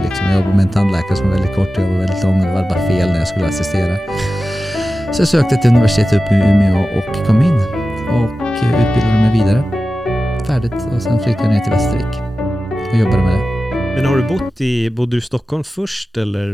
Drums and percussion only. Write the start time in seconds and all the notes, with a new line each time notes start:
0.10 frame drum
1.43 frame drum
2.43 frame drum
2.76 frame drum
3.09 frame drum
4.42 frame drum
5.08 frame drum
5.74 frame drum
7.41 frame drum
8.07 frame drum
8.73 frame drum
10.39 frame drum
11.71 frame drum
13.05 frame drum
13.38 frame drum
13.72 frame drum